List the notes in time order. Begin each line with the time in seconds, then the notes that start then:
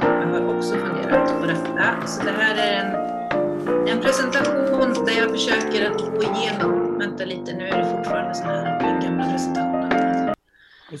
0.01 A#1 A#2 C4 D4 F4 A#4 A5, cajon bass
0.06 A#4
0.39 cajon slap
0.74 C2, cajon slap
1.11 A1 C4 D4 C5 A5, cajon slap
1.30 cajon slap
1.47 cajon slap
1.65 cajon slap
1.83 A1, cajon bass
2.02 cajon bass
2.20 A#1 D3 A3 C4, cajon bass
2.57 F5, cajon slap
2.94 D#5, cajon slap
3.30 G1 F3 G#3 D4 D5, cajon slap
3.66 A#1 B4, cajon slap
3.68 cajon slap
4.03 B1 C5, cajon slap
4.40 C2 D#3 A#3 D4 D5, cajon bass
4.77 C5, cajon slap
4.96 A#4
5.13 A4, cajon slap
5.50 D2 A3 C4 F#4, cajon slap
5.81 G#4
5.87 F1, cajon slap
5.88 A4, cajon slap
6.24 F#1 G4, cajon bass
6.60 G1 F3 A3 A#3 F4, cajon bass
6.97 cajon slap
7.34 cajon slap
7.70 F1 F3 A3 A#3 F5, cajon slap
8.06 D#1, cajon slap
8.08 D#5, cajon slap
8.43 E1 D5, cajon slap
8.65 F5
8.80 F2 D#3 G3 A#3 A5, cajon bass
9.17 G5, cajon slap
9.53 F5, cajon slap
9.73 D#5
9.91 F2 G3 A3 D#4 F5, cajon slap
10.27 C#2 D#5, cajon slap
10.29 cajon slap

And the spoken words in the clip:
ihop med har också funderat på detta. Så det här är en, en presentation där jag försöker att gå igenom, vänta lite, nu är det fortfarande så här att min gamla presentation har öppnat.